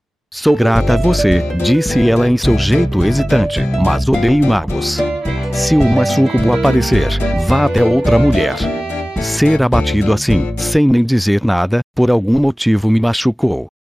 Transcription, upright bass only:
0.75 G1
1.29 D2
1.86 G1
2.43 C2
2.98 G1
3.56 C2
4.12 G1
4.68 D2
5.25 C2
5.80 G2
6.37 C2
6.93 G1
7.48 F2
8.05 C2
8.32 D2
8.61 E2
9.16 A1
9.73 D2
10.29 A1

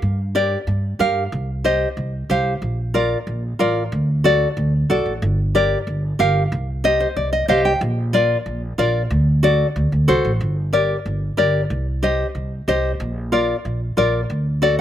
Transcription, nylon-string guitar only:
0.35 G4 A#4 D5
0.99 G4 A#4 F5
1.64 G4 C5 D#5
2.30 G4 C5 F5
2.94 F4 A#4 D5
3.59 F4 A#4 D5
4.24 F#4 A4 D5
4.90 F#4 A4 D5
5.55 G4 A#4 D5
6.19 G4 A#4 F5
6.84 G4 C5 D#5
7.00 C5
7.17 D5
7.33 D#5
7.48 G4 C5 D#5 F5
7.65 G5
8.13 F4 A#4 D5
8.78 F4 A#4 D5
9.43 F#4 A4 D5
10.08 F#4 A4 C5
10.73 G4 A#4 D5
11.37 G4 A#4 D5
12.03 G4 C5 D#5
12.68 G4 C5 D#5
13.32 F4 A#4 D5
13.97 F4 A#4 D5
14.62 F#4 A4 D5

